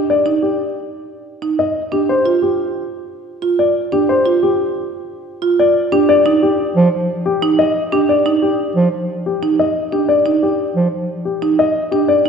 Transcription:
0.00 0.14 D4 soft
0.00 0.14 G4 soft
0.10 0.31 D5 medium
0.26 0.47 D#4 soft
0.42 0.64 G4 soft
1.42 1.64 D#4 soft
1.59 1.81 D#5 medium
1.92 2.14 D4 soft
1.92 2.14 G4 soft
2.09 2.31 C5 medium
2.26 2.47 F4 soft
2.42 2.64 G4 soft
3.42 3.64 F4 soft
3.59 3.81 D5 medium
3.92 4.14 D4 soft
3.92 4.14 G4 soft
4.09 4.31 C5 medium
4.26 4.47 F4 soft
4.43 4.64 G4 medium
5.42 5.64 F4 soft
5.59 5.81 D5 medium
5.92 6.14 D4 medium
5.92 6.14 G4 medium
6.09 6.31 D5 medium
6.26 6.47 D#4 medium
6.42 6.64 G4 medium
6.76 6.88 F3 medium
7.26 7.47 G4 medium
7.42 7.64 D#4 medium
7.59 7.81 D#5 medium
7.92 8.14 D4 medium
7.92 8.14 G4 medium
8.09 8.31 D5 medium
8.26 8.47 D#4 medium
8.42 8.64 G4 soft
8.76 8.88 F3 soft
9.26 9.48 G4 soft
9.43 9.64 D#4 soft
9.59 9.81 D#5 medium
9.92 10.14 D4 soft
9.92 10.14 G4 soft
10.09 10.31 D5 medium
10.26 10.47 D#4 soft
10.43 10.64 G4 medium
10.76 10.88 F3 soft
11.25 11.47 G4 soft
11.42 11.64 D#4 soft
11.59 11.81 D#5 medium
11.91 12.14 D4 soft
11.91 12.14 G4 medium
12.08 12.29 D5 medium
12.26 12.29 D#4 soft

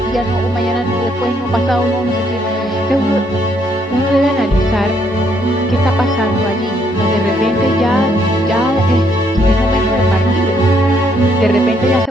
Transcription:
0.00 0.12 F#2 soft
0.00 4.47 F#3 soft
0.00 0.53 A3 medium
0.00 4.47 C#4 soft
0.00 0.20 F#4 soft
0.00 4.47 F#4 soft
0.00 0.21 A4 soft
0.00 0.21 C#5 soft
0.00 4.47 C#5 soft
0.00 impact soft
0.22 0.73 F#2 soft
0.22 0.51 F#4 soft
0.22 0.50 A4 soft
0.22 0.52 C#5 soft
0.51 0.84 B3 medium
0.51 0.82 F#4 soft
0.51 0.82 A4 soft
0.51 0.82 C#5 soft
0.83 1.35 F#2 medium
0.83 1.45 C#4 medium
0.83 1.13 F#4 soft
0.83 1.14 A4 soft
0.83 1.14 C#5 soft
1.14 1.43 F#4 soft
1.14 1.44 A4 soft
1.14 1.44 C#5 soft
1.44 1.96 F#2 medium
1.44 2.06 B3 medium
1.44 1.74 F#4 soft
1.44 1.74 A4 soft
1.44 1.74 C#5 soft
1.75 2.05 F#4 soft
1.75 2.05 A4 soft
1.75 2.05 C#5 soft
2.05 2.57 F#2 soft
2.05 2.99 A3 medium
2.05 2.36 F#4 soft
2.05 2.36 A4 soft
2.05 2.36 C#5 soft
2.37 2.66 F#4 soft
2.37 2.67 A4 soft
2.37 2.67 C#5 soft
2.67 3.19 F#2 soft
2.67 2.97 F#4 soft
2.67 2.97 A4 soft
2.67 2.97 C#5 soft
2.98 3.29 G#3 medium
2.98 3.28 F#4 soft
2.98 3.28 A4 soft
2.98 3.27 C#5 soft
3.28 3.80 F#2 medium
3.28 3.88 A3 medium
3.28 3.59 F#4 soft
3.28 3.59 A4 soft
3.28 3.58 C#5 soft
3.60 3.89 F#4 soft
3.60 3.88 A4 soft
3.60 3.88 C#5 soft
3.89 4.41 F#2 medium
3.89 4.50 C#4 medium
3.89 4.19 F#4 soft
3.89 4.20 A4 soft
3.89 4.19 C#5 soft
4.20 4.50 F#4 soft
4.20 4.50 A4 soft
4.20 4.51 C#5 soft
4.50 5.02 F#2 medium
4.50 6.90 F#3 medium
4.50 5.40 A3 medium
4.50 9.22 A3 medium
4.50 9.21 F#4 medium
4.50 4.81 F#4 soft
4.50 7.51 A4 soft
4.50 4.81 A4 soft
4.50 4.81 D5 soft
4.50 taiko medium
4.82 5.11 F#4 soft
4.82 5.11 A4 soft
4.82 5.12 D5 soft
5.12 5.63 F#2 medium
5.12 5.41 F#4 soft
5.12 5.41 A4 soft
5.12 5.41 D5 soft
5.42 5.73 B3 medium
5.42 5.70 F#4 soft
5.42 5.72 A4 soft
5.42 5.72 D5 soft
5.72 6.23 F#2 medium
5.72 6.33 C#4 medium
5.72 6.01 F#4 soft
5.72 6.02 A4 soft
5.72 6.02 D5 soft
6.02 6.32 F#4 soft
6.02 6.33 A4 soft
6.02 6.33 D5 soft
6.33 6.84 F#2 medium
6.33 6.94 B3 medium
6.33 6.63 F#4 soft
6.33 6.62 A4 soft
6.33 6.63 D5 soft
6.63 6.93 F#4 soft
6.63 6.93 A4 soft
6.63 6.94 D5 soft
6.93 7.45 F#2 medium
6.93 9.22 E3 medium
6.93 7.83 A3 medium
6.93 7.23 E4 medium
6.93 7.24 A4 medium
6.93 7.24 C#5 medium
7.25 7.53 E4 soft
7.25 7.54 A4 soft
7.25 7.54 C#5 soft
7.54 8.05 F#2 medium
7.54 7.85 E4 soft
7.54 7.85 A4 soft
7.54 9.21 C#5 medium
7.54 7.85 C#5 soft
7.85 8.15 G#3 medium
7.85 8.15 E4 soft
7.85 8.15 A4 soft
7.85 8.14 C#5 soft
8.15 8.66 F#2 medium
8.15 8.76 A3 medium
8.15 8.45 E4 soft
8.15 8.45 A4 medium
8.15 8.45 C#5 medium
8.46 8.75 E4 soft
8.46 8.76 A4 soft
8.46 8.75 C#5 soft
8.75 9.27 F#2 medium
8.75 9.06 E4 soft
8.75 9.06 A4 soft
8.75 9.05 C#5 medium
9.06 9.37 E4 soft
9.06 9.37 A4 soft
9.06 9.36 C#5 soft
9.36 9.87 F#2 medium
9.36 12.06 F#3 medium
9.36 10.23 A3 medium
9.36 12.06 A3 medium
9.36 9.67 F#4 medium
9.36 9.67 A4 medium
9.36 12.06 A4 medium
9.36 9.65 C#5 medium
9.36 12.06 C#5 medium
9.36 taiko medium
9.66 9.97 F#4 soft
9.66 9.97 A4 soft
9.66 9.96 C#5 medium
9.96 10.47 F#2 medium
9.96 10.27 F#4 medium
9.96 10.28 A4 soft
9.96 10.27 C#5 medium
10.26 10.57 B3 medium
10.26 10.56 F#4 medium
10.26 10.57 A4 medium
10.26 10.57 C#5 soft
10.57 11.09 F#2 medium
10.57 11.18 C#4 medium
10.57 10.87 F#4 medium
10.57 10.87 A4 medium
10.57 10.88 C#5 medium
10.88 11.17 F#4 medium
10.88 11.16 A4 soft
10.88 11.18 C#5 soft
11.17 11.69 F#2 medium
11.17 11.77 B3 medium
11.17 11.47 F#4 soft
11.17 11.48 A4 medium
11.17 11.48 C#5 medium
11.49 11.77 F#4 soft
11.49 11.77 A4 soft
11.49 11.79 C#5 soft
11.78 12.06 F#2 medium
11.78 12.06 A3 medium
11.78 12.06 F#4 medium
11.78 12.06 A4 medium
11.78 12.06 C#5 medium

